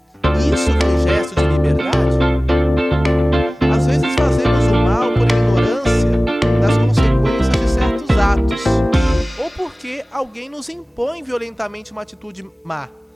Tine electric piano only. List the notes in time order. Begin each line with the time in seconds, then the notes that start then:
0.24 C4 F4 A4 D5
0.80 C4 F4 A4 D5
1.37 C4 F4 A4 D5
1.93 C4 F4 A4 D5
2.49 C4 F4 A4 D5
3.05 C4 F4 A4 D5
3.61 C4 F4 A4 F5
4.18 C4 F4 A4 D5
4.45 A#3 F4 A4 D5
5.30 A#3 F4 A4 D5
5.86 A#3 F4 A4 D5
6.42 A#3 F4 A4 D5
6.98 A#3 E4 G4 C5
7.53 A#3 E4 G4 C5
8.09 A#3 E4 G4 A#4
8.66 A#3 E4 G4 C5 G5
8.94 A3 D4 F4 C5